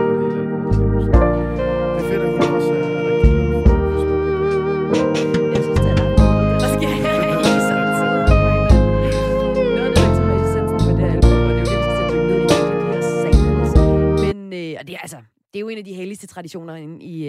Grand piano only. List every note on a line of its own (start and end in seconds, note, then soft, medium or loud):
0.00 1.15 D#3 soft
0.00 1.13 A#3 medium
0.00 1.15 D#4 medium
0.00 1.15 G4 medium
0.00 0.65 A#4 medium
0.00 1.15 D#5 medium
1.13 2.36 A#2 medium
1.13 1.89 A#3 medium
1.13 1.90 D4 medium
1.13 1.90 F4 medium
1.13 1.21 C5 medium
1.21 1.94 D5 medium
2.39 3.16 A#3 medium
2.39 3.16 D4 medium
2.39 3.16 F4 medium
2.39 3.17 A#4 medium
3.65 4.88 D#3 soft
3.65 4.42 G3 medium
3.65 4.42 A#3 medium
3.65 4.43 D#4 medium
3.65 4.43 A#4 medium
4.90 5.67 G3 medium
4.90 5.68 A#3 medium
4.90 5.68 D#4 medium
4.90 4.99 B4 medium
4.99 5.72 C5 medium
6.17 7.40 G#2 soft
6.17 6.94 G#3 medium
6.17 6.94 C4 medium
6.17 6.95 D#4 medium
6.17 6.95 C5 medium
7.43 8.20 G#3 medium
7.43 8.20 C4 medium
7.43 8.21 D#4 medium
7.43 8.21 A#4 medium
8.69 9.93 G#2 medium
8.69 9.46 G#3 medium
8.69 9.47 C4 medium
8.69 9.47 F4 medium
8.69 9.48 C5 medium
9.96 10.03 G3 medium
9.96 10.73 D#4 medium
9.96 10.74 F4 medium
9.96 10.74 C5 medium
10.02 10.76 A3 medium
11.22 12.45 A#2 medium
11.22 11.99 A#3 medium
11.22 11.99 D4 medium
11.22 12.00 F4 medium
11.22 11.30 C#5 medium
11.31 12.03 D5 medium
12.49 13.26 A#3 medium
12.49 13.26 D4 medium
12.49 13.26 F4 medium
12.49 13.27 D5 medium
13.75 14.32 D#3 medium
13.75 14.32 A#3 medium
13.75 14.32 D#4 medium
13.75 14.32 G4 medium
13.75 14.32 D#5 medium